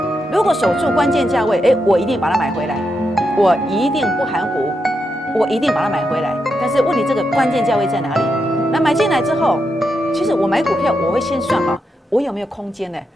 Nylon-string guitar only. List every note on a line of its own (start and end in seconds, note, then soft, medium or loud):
0.00 0.64 D#3 medium
0.00 0.43 A#3 medium
0.00 0.22 D#4 medium
0.00 0.60 F#4 medium
0.23 0.60 D#4 medium
0.44 0.60 A#3 medium
0.64 1.46 F2 medium
0.64 1.43 F3 medium
0.64 0.85 A#3 medium
0.64 1.26 C#4 medium
0.64 1.06 F4 medium
0.86 1.44 A#3 medium
1.07 1.90 F4 medium
1.27 1.44 C#4 soft
1.47 2.74 F2 medium
1.69 2.32 A3 medium
1.90 3.12 A4 medium
2.11 3.17 C4 medium
2.33 2.96 A3 medium
2.54 3.12 F3 medium
2.76 3.17 F2 medium
2.98 3.13 A3 soft
3.19 5.68 D#3 medium
3.19 4.85 A#3 medium
3.19 3.61 C#4 medium
3.19 4.03 F#4 medium
3.61 4.44 C#4 medium
4.04 5.64 F#4 medium
4.44 5.26 C#4 soft
4.85 6.10 A#3 medium
5.27 5.63 C#4 medium
5.67 7.73 C#3 medium
6.10 6.93 A#3 medium
6.52 8.12 C#4 medium
6.93 8.16 A#3 soft
7.33 7.75 D#3 medium
7.74 8.15 C#3 medium
8.15 9.82 C3 medium
8.15 9.80 E3 medium
8.15 8.57 A#3 medium
8.15 8.98 E4 medium
8.15 10.61 G4 medium
8.57 9.40 A#3 medium
8.99 10.61 E4 medium
9.40 10.24 A#3 soft
9.81 10.60 E3 medium
10.24 11.07 A#3 medium
10.64 11.47 F2 medium
11.07 11.49 A#3 medium
11.48 11.78 F2 medium
11.48 11.78 F3 medium
11.48 11.78 A#3 medium
11.48 11.78 D#4 medium
11.48 11.78 F4 medium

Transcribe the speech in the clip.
如果守住关键价位，诶，我一定把它买回来，我一定不含糊，我一定把它买回来。但是问题，这个关键价位在哪里？那买进来之后，其实我买股票，我会先算好我有没有空间呢？